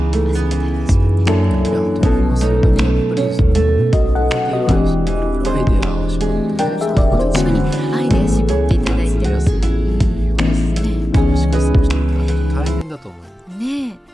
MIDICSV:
0, 0, Header, 1, 5, 480
1, 0, Start_track
1, 0, Key_signature, 4, "minor"
1, 0, Tempo, 759494
1, 1282, Time_signature, 4, 2, 24, 8
1, 8098, End_track
2, 0, Start_track
2, 0, Title_t, "FM electric piano"
2, 0, Program_c, 0, 5
2, 0, Control_c, 0, 64, 127
2, 0, Note_on_c, 0, 52, 69
2, 0, Note_on_c, 0, 59, 70
2, 0, Note_on_c, 0, 61, 66
2, 0, Note_on_c, 0, 63, 69
2, 0, Note_on_c, 0, 68, 81
2, 775, Note_off_c, 0, 59, 0
2, 779, Note_off_c, 0, 61, 0
2, 783, Note_off_c, 0, 63, 0
2, 786, Note_off_c, 0, 68, 0
2, 792, Note_off_c, 0, 52, 0
2, 798, Note_on_c, 0, 54, 73
2, 802, Note_on_c, 0, 58, 68
2, 806, Note_on_c, 0, 62, 70
2, 810, Control_c, 0, 64, 0
2, 810, Note_on_c, 0, 64, 69
2, 813, Note_on_c, 0, 69, 87
2, 930, Control_c, 0, 64, 127
2, 1263, Note_off_c, 0, 54, 0
2, 1271, Note_on_c, 0, 54, 76
2, 1279, Note_on_c, 0, 59, 68
2, 1282, Note_off_c, 0, 58, 0
2, 1284, Note_off_c, 0, 62, 0
2, 1286, Note_off_c, 0, 64, 0
2, 1286, Note_on_c, 0, 61, 67
2, 1288, Note_off_c, 0, 69, 0
2, 1291, Control_c, 0, 64, 0
2, 1294, Note_on_c, 0, 63, 64
2, 1302, Note_on_c, 0, 69, 83
2, 1395, Control_c, 0, 64, 127
2, 2468, Note_off_c, 0, 69, 0
2, 2485, Note_on_c, 0, 75, 64
2, 2489, Note_on_c, 0, 66, 55
2, 2616, Note_off_c, 0, 75, 0
2, 2618, Note_off_c, 0, 66, 0
2, 2624, Note_on_c, 0, 78, 70
2, 2628, Note_on_c, 0, 69, 59
2, 2851, Note_off_c, 0, 78, 0
2, 2853, Note_off_c, 0, 69, 0
2, 2864, Note_on_c, 0, 75, 64
2, 2868, Note_on_c, 0, 66, 55
2, 2931, Note_off_c, 0, 54, 0
2, 2935, Note_off_c, 0, 59, 0
2, 2939, Note_off_c, 0, 61, 0
2, 2943, Note_off_c, 0, 63, 0
2, 2951, Note_on_c, 0, 52, 76
2, 2958, Note_on_c, 0, 56, 66
2, 2966, Note_on_c, 0, 60, 68
2, 2971, Control_c, 0, 64, 0
2, 2974, Note_on_c, 0, 62, 67
2, 2981, Note_on_c, 0, 67, 77
2, 3065, Control_c, 0, 64, 127
2, 3091, Note_off_c, 0, 75, 0
2, 3093, Note_off_c, 0, 66, 0
2, 4148, Note_off_c, 0, 67, 0
2, 4165, Note_on_c, 0, 79, 61
2, 4169, Note_on_c, 0, 70, 54
2, 4296, Note_off_c, 0, 79, 0
2, 4298, Note_off_c, 0, 70, 0
2, 4304, Note_on_c, 0, 76, 64
2, 4308, Note_on_c, 0, 68, 56
2, 4399, Note_off_c, 0, 76, 0
2, 4401, Note_off_c, 0, 68, 0
2, 4406, Note_on_c, 0, 74, 69
2, 4537, Note_off_c, 0, 74, 0
2, 4545, Note_on_c, 0, 72, 62
2, 4549, Note_on_c, 0, 64, 50
2, 4611, Note_off_c, 0, 52, 0
2, 4615, Note_off_c, 0, 56, 0
2, 4619, Note_off_c, 0, 60, 0
2, 4623, Note_off_c, 0, 62, 0
2, 4638, Note_on_c, 0, 50, 75
2, 4642, Note_on_c, 0, 56, 69
2, 4646, Note_on_c, 0, 59, 71
2, 4650, Control_c, 0, 64, 0
2, 4650, Note_on_c, 0, 61, 69
2, 4654, Note_on_c, 0, 66, 78
2, 4765, Control_c, 0, 64, 127
2, 4771, Note_off_c, 0, 72, 0
2, 4774, Note_off_c, 0, 64, 0
2, 5111, Note_on_c, 0, 52, 70
2, 5119, Note_off_c, 0, 59, 0
2, 5119, Note_on_c, 0, 57, 65
2, 5120, Note_off_c, 0, 50, 0
2, 5123, Note_off_c, 0, 56, 0
2, 5126, Note_off_c, 0, 61, 0
2, 5127, Note_on_c, 0, 59, 70
2, 5128, Note_off_c, 0, 66, 0
2, 5131, Control_c, 0, 64, 0
2, 5134, Note_on_c, 0, 61, 69
2, 5142, Note_on_c, 0, 68, 83
2, 5248, Control_c, 0, 64, 127
2, 6532, Note_off_c, 0, 52, 0
2, 6536, Note_off_c, 0, 57, 0
2, 6539, Note_off_c, 0, 59, 0
2, 6543, Note_off_c, 0, 61, 0
2, 6547, Note_off_c, 0, 68, 0
2, 6559, Note_on_c, 0, 52, 57
2, 6563, Note_on_c, 0, 57, 55
2, 6567, Note_on_c, 0, 59, 53
2, 6571, Note_on_c, 0, 61, 54
2, 6575, Note_on_c, 0, 63, 50
2, 6616, Note_off_c, 0, 63, 0
2, 6616, Note_on_c, 0, 64, 63
2, 7030, Note_on_c, 0, 51, 55
2, 7031, Note_off_c, 0, 59, 0
2, 7038, Note_off_c, 0, 61, 0
2, 7038, Note_on_c, 0, 59, 66
2, 7041, Note_off_c, 0, 52, 0
2, 7043, Note_off_c, 0, 57, 0
2, 7046, Note_on_c, 0, 61, 66
2, 7051, Control_c, 0, 64, 0
2, 7054, Note_on_c, 0, 63, 67
2, 7062, Note_on_c, 0, 68, 81
2, 7069, Note_off_c, 0, 64, 0
2, 7072, Note_on_c, 0, 52, 72
2, 7084, Note_off_c, 0, 51, 0
2, 7147, Control_c, 0, 64, 127
2, 8098, Note_off_c, 0, 52, 0
2, 8098, Note_off_c, 0, 59, 0
2, 8098, Note_off_c, 0, 61, 0
2, 8098, Note_off_c, 0, 63, 0
2, 8098, Note_off_c, 0, 68, 0
2, 8098, End_track
3, 0, Start_track
3, 0, Title_t, "Nylon-string guitar"
3, 0, Program_c, 1, 24
3, 0, Note_on_c, 1, 49, 84
3, 0, Note_on_c, 1, 52, 59
3, 0, Note_on_c, 1, 59, 59
3, 0, Note_on_c, 1, 63, 64
3, 80, Note_off_c, 1, 59, 0
3, 83, Note_on_c, 1, 57, 60
3, 221, Note_off_c, 1, 57, 0
3, 221, Note_on_c, 1, 59, 47
3, 316, Note_off_c, 1, 52, 0
3, 323, Note_on_c, 1, 52, 69
3, 803, Note_on_c, 1, 42, 76
3, 858, Note_off_c, 1, 59, 0
3, 859, Note_off_c, 1, 49, 0
3, 859, Note_off_c, 1, 52, 0
3, 862, Note_off_c, 1, 63, 0
3, 1043, Note_on_c, 1, 52, 61
3, 1281, Note_off_c, 1, 42, 0
3, 1283, Note_on_c, 1, 47, 84
3, 1339, Note_off_c, 1, 52, 0
3, 1522, Note_on_c, 1, 57, 55
3, 1526, Note_on_c, 1, 61, 56
3, 1530, Note_on_c, 1, 63, 62
3, 1754, Note_off_c, 1, 57, 0
3, 1761, Note_on_c, 1, 57, 61
3, 1994, Note_off_c, 1, 61, 0
3, 2002, Note_on_c, 1, 61, 62
3, 2235, Note_off_c, 1, 57, 0
3, 2242, Note_on_c, 1, 57, 73
3, 2962, Note_on_c, 1, 52, 80
3, 3018, Note_off_c, 1, 57, 0
3, 3018, Note_off_c, 1, 61, 0
3, 3019, Note_off_c, 1, 47, 0
3, 3022, Note_off_c, 1, 63, 0
3, 3200, Note_off_c, 1, 52, 0
3, 3203, Note_on_c, 1, 52, 84
3, 3442, Note_on_c, 1, 62, 60
3, 3446, Note_on_c, 1, 68, 55
3, 3450, Note_on_c, 1, 72, 66
3, 3680, Note_off_c, 1, 62, 0
3, 3683, Note_on_c, 1, 62, 61
3, 3921, Note_off_c, 1, 68, 0
3, 3923, Note_on_c, 1, 68, 59
3, 4156, Note_off_c, 1, 62, 0
3, 4164, Note_on_c, 1, 62, 72
3, 4641, Note_off_c, 1, 52, 0
3, 4644, Note_on_c, 1, 52, 78
3, 4699, Note_off_c, 1, 62, 0
3, 4702, Note_off_c, 1, 72, 0
3, 4884, Note_on_c, 1, 62, 60
3, 4903, Note_off_c, 1, 68, 0
3, 5124, Note_on_c, 1, 57, 85
3, 5179, Note_off_c, 1, 62, 0
3, 5364, Note_on_c, 1, 64, 56
3, 5368, Note_on_c, 1, 68, 58
3, 5372, Note_on_c, 1, 73, 61
3, 5601, Note_off_c, 1, 64, 0
3, 5604, Note_on_c, 1, 64, 59
3, 5841, Note_off_c, 1, 68, 0
3, 5844, Note_on_c, 1, 66, 61
3, 5863, Note_off_c, 1, 52, 0
3, 5982, Note_off_c, 1, 66, 0
3, 5982, Note_on_c, 1, 68, 47
3, 6080, Note_off_c, 1, 64, 0
3, 6083, Note_on_c, 1, 64, 71
3, 6801, Note_off_c, 1, 64, 0
3, 6803, Note_on_c, 1, 64, 61
3, 7040, Note_off_c, 1, 57, 0
3, 7042, Note_on_c, 1, 61, 84
3, 7098, Note_off_c, 1, 68, 0
3, 7280, Note_off_c, 1, 64, 0
3, 7283, Note_on_c, 1, 64, 59
3, 7287, Note_on_c, 1, 71, 58
3, 7288, Note_off_c, 1, 73, 0
3, 7291, Note_on_c, 1, 75, 61
3, 7520, Note_off_c, 1, 64, 0
3, 7522, Note_on_c, 1, 64, 60
3, 7755, Note_off_c, 1, 71, 0
3, 7762, Note_on_c, 1, 71, 57
3, 7994, Note_off_c, 1, 64, 0
3, 8002, Note_on_c, 1, 64, 71
3, 8098, Note_off_c, 1, 61, 0
3, 8098, Note_off_c, 1, 64, 0
3, 8098, Note_off_c, 1, 71, 0
3, 8098, Note_off_c, 1, 75, 0
3, 8098, End_track
4, 0, Start_track
4, 0, Title_t, "808-style bass"
4, 0, Program_c, 2, 38
4, 0, Note_on_c, 2, 37, 97
4, 538, Note_off_c, 2, 37, 0
4, 563, Note_on_c, 2, 42, 107
4, 943, Note_on_c, 2, 36, 94
4, 952, Note_off_c, 2, 42, 0
4, 1038, Note_off_c, 2, 36, 0
4, 1284, Note_on_c, 2, 35, 108
4, 1647, Note_off_c, 2, 35, 0
4, 1663, Note_on_c, 2, 35, 102
4, 1893, Note_off_c, 2, 35, 0
4, 2142, Note_on_c, 2, 39, 98
4, 2381, Note_on_c, 2, 47, 94
4, 2391, Note_off_c, 2, 39, 0
4, 2477, Note_off_c, 2, 47, 0
4, 2482, Note_on_c, 2, 35, 105
4, 2713, Note_off_c, 2, 35, 0
4, 2962, Note_on_c, 2, 28, 101
4, 3557, Note_off_c, 2, 28, 0
4, 3583, Note_on_c, 2, 28, 96
4, 4043, Note_off_c, 2, 28, 0
4, 4403, Note_on_c, 2, 28, 100
4, 4863, Note_off_c, 2, 28, 0
4, 5124, Note_on_c, 2, 33, 109
4, 5364, Note_on_c, 2, 37, 94
4, 5374, Note_off_c, 2, 33, 0
4, 5496, Note_off_c, 2, 37, 0
4, 5503, Note_on_c, 2, 33, 105
4, 5844, Note_on_c, 2, 37, 99
4, 5853, Note_off_c, 2, 33, 0
4, 5975, Note_off_c, 2, 37, 0
4, 5983, Note_on_c, 2, 33, 93
4, 6309, Note_off_c, 2, 33, 0
4, 6323, Note_on_c, 2, 33, 101
4, 7018, Note_off_c, 2, 33, 0
4, 7044, Note_on_c, 2, 37, 116
4, 7407, Note_off_c, 2, 37, 0
4, 7424, Note_on_c, 2, 37, 96
4, 8098, Note_off_c, 2, 37, 0
4, 8098, End_track
5, 0, Start_track
5, 0, Title_t, "Drums"
5, 82, Note_on_c, 9, 42, 60
5, 145, Note_off_c, 9, 42, 0
5, 323, Note_on_c, 9, 42, 63
5, 386, Note_off_c, 9, 42, 0
5, 562, Note_on_c, 9, 36, 91
5, 563, Note_on_c, 9, 42, 65
5, 626, Note_off_c, 9, 36, 0
5, 626, Note_off_c, 9, 42, 0
5, 803, Note_on_c, 9, 42, 71
5, 805, Note_on_c, 9, 26, 103
5, 866, Note_off_c, 9, 42, 0
5, 868, Note_off_c, 9, 26, 0
5, 1042, Note_on_c, 9, 42, 73
5, 1105, Note_off_c, 9, 42, 0
5, 1283, Note_on_c, 9, 36, 100
5, 1283, Note_on_c, 9, 42, 69
5, 1346, Note_off_c, 9, 42, 0
5, 1347, Note_off_c, 9, 36, 0
5, 1524, Note_on_c, 9, 42, 56
5, 1587, Note_off_c, 9, 42, 0
5, 1663, Note_on_c, 9, 36, 88
5, 1726, Note_off_c, 9, 36, 0
5, 1762, Note_on_c, 9, 42, 68
5, 1765, Note_on_c, 9, 26, 109
5, 1825, Note_off_c, 9, 42, 0
5, 1829, Note_off_c, 9, 26, 0
5, 2003, Note_on_c, 9, 42, 59
5, 2066, Note_off_c, 9, 42, 0
5, 2142, Note_on_c, 9, 36, 88
5, 2205, Note_off_c, 9, 36, 0
5, 2244, Note_on_c, 9, 42, 66
5, 2307, Note_off_c, 9, 42, 0
5, 2483, Note_on_c, 9, 36, 91
5, 2483, Note_on_c, 9, 42, 63
5, 2546, Note_off_c, 9, 36, 0
5, 2546, Note_off_c, 9, 42, 0
5, 2723, Note_on_c, 9, 42, 68
5, 2725, Note_on_c, 9, 26, 102
5, 2786, Note_off_c, 9, 42, 0
5, 2788, Note_off_c, 9, 26, 0
5, 2963, Note_on_c, 9, 36, 94
5, 2963, Note_on_c, 9, 42, 75
5, 3026, Note_off_c, 9, 36, 0
5, 3026, Note_off_c, 9, 42, 0
5, 3203, Note_on_c, 9, 42, 70
5, 3266, Note_off_c, 9, 42, 0
5, 3444, Note_on_c, 9, 42, 53
5, 3507, Note_off_c, 9, 42, 0
5, 3583, Note_on_c, 9, 36, 87
5, 3646, Note_off_c, 9, 36, 0
5, 3681, Note_on_c, 9, 42, 66
5, 3685, Note_on_c, 9, 26, 110
5, 3745, Note_off_c, 9, 42, 0
5, 3748, Note_off_c, 9, 26, 0
5, 3923, Note_on_c, 9, 42, 61
5, 3986, Note_off_c, 9, 42, 0
5, 4163, Note_on_c, 9, 42, 64
5, 4226, Note_off_c, 9, 42, 0
5, 4403, Note_on_c, 9, 36, 93
5, 4403, Note_on_c, 9, 42, 64
5, 4466, Note_off_c, 9, 36, 0
5, 4466, Note_off_c, 9, 42, 0
5, 4643, Note_on_c, 9, 42, 71
5, 4645, Note_on_c, 9, 26, 106
5, 4706, Note_off_c, 9, 42, 0
5, 4708, Note_off_c, 9, 26, 0
5, 4882, Note_on_c, 9, 42, 68
5, 4945, Note_off_c, 9, 42, 0
5, 5123, Note_on_c, 9, 42, 72
5, 5124, Note_on_c, 9, 36, 104
5, 5186, Note_off_c, 9, 42, 0
5, 5187, Note_off_c, 9, 36, 0
5, 5364, Note_on_c, 9, 42, 56
5, 5427, Note_off_c, 9, 42, 0
5, 5503, Note_on_c, 9, 36, 92
5, 5567, Note_off_c, 9, 36, 0
5, 5602, Note_on_c, 9, 42, 66
5, 5605, Note_on_c, 9, 26, 113
5, 5665, Note_off_c, 9, 42, 0
5, 5668, Note_off_c, 9, 26, 0
5, 5842, Note_on_c, 9, 42, 60
5, 5906, Note_off_c, 9, 42, 0
5, 5982, Note_on_c, 9, 36, 82
5, 6046, Note_off_c, 9, 36, 0
5, 6083, Note_on_c, 9, 42, 64
5, 6147, Note_off_c, 9, 42, 0
5, 6323, Note_on_c, 9, 36, 90
5, 6323, Note_on_c, 9, 42, 67
5, 6386, Note_off_c, 9, 36, 0
5, 6386, Note_off_c, 9, 42, 0
5, 6564, Note_on_c, 9, 42, 68
5, 6566, Note_on_c, 9, 26, 105
5, 6627, Note_off_c, 9, 42, 0
5, 6629, Note_off_c, 9, 26, 0
5, 6803, Note_on_c, 9, 42, 73
5, 6866, Note_off_c, 9, 42, 0
5, 7043, Note_on_c, 9, 42, 69
5, 7044, Note_on_c, 9, 36, 107
5, 7106, Note_off_c, 9, 42, 0
5, 7107, Note_off_c, 9, 36, 0
5, 7284, Note_on_c, 9, 42, 54
5, 7347, Note_off_c, 9, 42, 0
5, 7423, Note_on_c, 9, 36, 90
5, 7486, Note_off_c, 9, 36, 0
5, 7522, Note_on_c, 9, 42, 65
5, 7525, Note_on_c, 9, 26, 111
5, 7585, Note_off_c, 9, 42, 0
5, 7589, Note_off_c, 9, 26, 0
5, 7763, Note_on_c, 9, 42, 58
5, 7826, Note_off_c, 9, 42, 0
5, 8004, Note_on_c, 9, 42, 65
5, 8067, Note_off_c, 9, 42, 0
5, 8098, End_track
0, 0, End_of_file